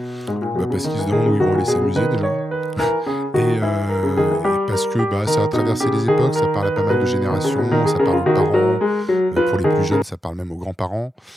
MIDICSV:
0, 0, Header, 1, 2, 480
1, 0, Start_track
1, 0, Key_signature, 5, "minor"
1, 0, Tempo, 556586
1, 969, Time_signature, 12, 3, 24, 8
1, 3357, Tempo, 546946
1, 8734, End_track
2, 0, Start_track
2, 0, Title_t, "Grand piano"
2, 0, Program_c, 0, 0
2, 0, Note_on_c, 0, 47, 61
2, 0, Note_on_c, 0, 68, 52
2, 217, Note_off_c, 0, 47, 0
2, 239, Note_on_c, 0, 44, 52
2, 357, Note_off_c, 0, 44, 0
2, 359, Note_on_c, 0, 46, 51
2, 476, Note_on_c, 0, 47, 48
2, 478, Note_off_c, 0, 46, 0
2, 597, Note_off_c, 0, 47, 0
2, 606, Note_on_c, 0, 49, 49
2, 693, Note_off_c, 0, 68, 0
2, 724, Note_off_c, 0, 49, 0
2, 728, Note_on_c, 0, 51, 56
2, 846, Note_off_c, 0, 51, 0
2, 851, Note_on_c, 0, 52, 53
2, 965, Note_on_c, 0, 51, 60
2, 967, Note_off_c, 0, 52, 0
2, 967, Note_on_c, 0, 68, 67
2, 1084, Note_off_c, 0, 51, 0
2, 1085, Note_on_c, 0, 49, 57
2, 1117, Note_off_c, 0, 68, 0
2, 1204, Note_off_c, 0, 49, 0
2, 1205, Note_on_c, 0, 51, 55
2, 1208, Note_on_c, 0, 66, 68
2, 1325, Note_off_c, 0, 51, 0
2, 1329, Note_on_c, 0, 46, 54
2, 1358, Note_off_c, 0, 66, 0
2, 1447, Note_off_c, 0, 46, 0
2, 1447, Note_on_c, 0, 47, 57
2, 1447, Note_on_c, 0, 68, 68
2, 1566, Note_off_c, 0, 47, 0
2, 1569, Note_on_c, 0, 49, 52
2, 1598, Note_off_c, 0, 68, 0
2, 1687, Note_off_c, 0, 49, 0
2, 1689, Note_on_c, 0, 51, 59
2, 1689, Note_on_c, 0, 71, 71
2, 1838, Note_off_c, 0, 71, 0
2, 1924, Note_on_c, 0, 73, 61
2, 2074, Note_off_c, 0, 73, 0
2, 2167, Note_on_c, 0, 71, 66
2, 2315, Note_off_c, 0, 71, 0
2, 2384, Note_off_c, 0, 51, 0
2, 2406, Note_on_c, 0, 52, 69
2, 2407, Note_on_c, 0, 70, 78
2, 2553, Note_off_c, 0, 52, 0
2, 2554, Note_off_c, 0, 70, 0
2, 2642, Note_on_c, 0, 49, 62
2, 2644, Note_on_c, 0, 68, 67
2, 2790, Note_off_c, 0, 49, 0
2, 2791, Note_off_c, 0, 68, 0
2, 2880, Note_on_c, 0, 51, 59
2, 2882, Note_on_c, 0, 66, 63
2, 3028, Note_off_c, 0, 51, 0
2, 3029, Note_off_c, 0, 66, 0
2, 3123, Note_on_c, 0, 52, 56
2, 3123, Note_on_c, 0, 64, 68
2, 3269, Note_off_c, 0, 64, 0
2, 3355, Note_on_c, 0, 70, 60
2, 3468, Note_off_c, 0, 52, 0
2, 3479, Note_on_c, 0, 49, 62
2, 3505, Note_off_c, 0, 70, 0
2, 3596, Note_off_c, 0, 49, 0
2, 3603, Note_on_c, 0, 51, 59
2, 3603, Note_on_c, 0, 68, 77
2, 3718, Note_off_c, 0, 51, 0
2, 3725, Note_on_c, 0, 52, 54
2, 3751, Note_off_c, 0, 68, 0
2, 3839, Note_off_c, 0, 52, 0
2, 3841, Note_on_c, 0, 67, 70
2, 3842, Note_on_c, 0, 55, 61
2, 3990, Note_off_c, 0, 67, 0
2, 4084, Note_on_c, 0, 70, 70
2, 4232, Note_off_c, 0, 70, 0
2, 4320, Note_on_c, 0, 67, 70
2, 4468, Note_off_c, 0, 67, 0
2, 4539, Note_off_c, 0, 55, 0
2, 4565, Note_on_c, 0, 70, 70
2, 4566, Note_on_c, 0, 51, 61
2, 4711, Note_off_c, 0, 70, 0
2, 4712, Note_off_c, 0, 51, 0
2, 4794, Note_on_c, 0, 47, 51
2, 4796, Note_on_c, 0, 63, 68
2, 4944, Note_off_c, 0, 47, 0
2, 4945, Note_off_c, 0, 63, 0
2, 5033, Note_on_c, 0, 67, 73
2, 5035, Note_on_c, 0, 49, 59
2, 5184, Note_off_c, 0, 67, 0
2, 5185, Note_off_c, 0, 49, 0
2, 5277, Note_on_c, 0, 51, 65
2, 5278, Note_on_c, 0, 68, 80
2, 5426, Note_off_c, 0, 68, 0
2, 5518, Note_on_c, 0, 70, 79
2, 5666, Note_off_c, 0, 70, 0
2, 5756, Note_on_c, 0, 71, 76
2, 5872, Note_off_c, 0, 71, 0
2, 5877, Note_on_c, 0, 70, 64
2, 5972, Note_off_c, 0, 51, 0
2, 5991, Note_on_c, 0, 71, 75
2, 5992, Note_off_c, 0, 70, 0
2, 5994, Note_on_c, 0, 47, 67
2, 6342, Note_off_c, 0, 47, 0
2, 6351, Note_on_c, 0, 51, 61
2, 6468, Note_off_c, 0, 51, 0
2, 6473, Note_on_c, 0, 49, 71
2, 6589, Note_off_c, 0, 49, 0
2, 6595, Note_on_c, 0, 47, 58
2, 6690, Note_off_c, 0, 71, 0
2, 6710, Note_off_c, 0, 47, 0
2, 6711, Note_on_c, 0, 70, 65
2, 6712, Note_on_c, 0, 51, 79
2, 6829, Note_off_c, 0, 70, 0
2, 6834, Note_on_c, 0, 68, 63
2, 6861, Note_off_c, 0, 51, 0
2, 6950, Note_off_c, 0, 68, 0
2, 6955, Note_on_c, 0, 70, 66
2, 6956, Note_on_c, 0, 49, 84
2, 7070, Note_off_c, 0, 70, 0
2, 7074, Note_on_c, 0, 65, 70
2, 7104, Note_off_c, 0, 49, 0
2, 7189, Note_off_c, 0, 65, 0
2, 7189, Note_on_c, 0, 66, 66
2, 7190, Note_on_c, 0, 51, 85
2, 7307, Note_off_c, 0, 66, 0
2, 7311, Note_on_c, 0, 68, 61
2, 7339, Note_off_c, 0, 51, 0
2, 7428, Note_off_c, 0, 68, 0
2, 7432, Note_on_c, 0, 54, 80
2, 7435, Note_on_c, 0, 70, 63
2, 7581, Note_off_c, 0, 54, 0
2, 7670, Note_on_c, 0, 56, 80
2, 7821, Note_off_c, 0, 56, 0
2, 7914, Note_on_c, 0, 54, 76
2, 8063, Note_off_c, 0, 54, 0
2, 8135, Note_off_c, 0, 70, 0
2, 8158, Note_on_c, 0, 71, 85
2, 8161, Note_on_c, 0, 53, 86
2, 8307, Note_off_c, 0, 71, 0
2, 8308, Note_off_c, 0, 53, 0
2, 8402, Note_on_c, 0, 68, 71
2, 8403, Note_on_c, 0, 51, 82
2, 8550, Note_off_c, 0, 68, 0
2, 8551, Note_off_c, 0, 51, 0
2, 8642, Note_on_c, 0, 70, 68
2, 8643, Note_on_c, 0, 49, 83
2, 8734, Note_off_c, 0, 49, 0
2, 8734, Note_off_c, 0, 70, 0
2, 8734, End_track
0, 0, End_of_file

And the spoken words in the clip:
Bah Parce qu'ils se demandent où ils vont aller s'amuser déjà. et, euh, et, parce que bah, ça a traversé les époques, ça parle à pas mal de générations, ça parle aux parents, euh, pour les plus jeunes, ça parle même aux grands-parents.